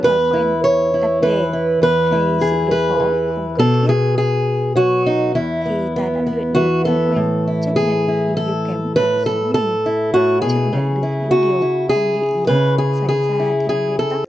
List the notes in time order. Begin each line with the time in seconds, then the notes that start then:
Already playing: B3
0.03 E2 B4
0.33 E4
0.64 C#5
0.94 E4
1.22 E3 B4
1.53 E4
1.82 E2 B4
2.12 E4
2.41 G#4
2.71 B4
3.00 E3
3.59 B2 A4
3.89 G#4
4.18 G#4
4.76 F#3 F#4
5.06 D#4
5.35 E2 E4
5.66 B3
5.96 B3
6.27 B3
6.55 E3 F#4
6.85 B3 A4
7.16 A2
7.48 E4
7.76 G#4
8.08 E4
8.37 A4
8.96 A2 B4
9.26 A4
9.54 A4
9.86 E4
10.14 A2 F#4
10.42 B2 G#4
10.73 C#3
11.03 E4
11.31 F#4
11.62 E4
11.89 G#4
12.47 C#3 B4
12.78 G#4
13.09 G#4
13.40 E4
13.69 G#4
13.99 A4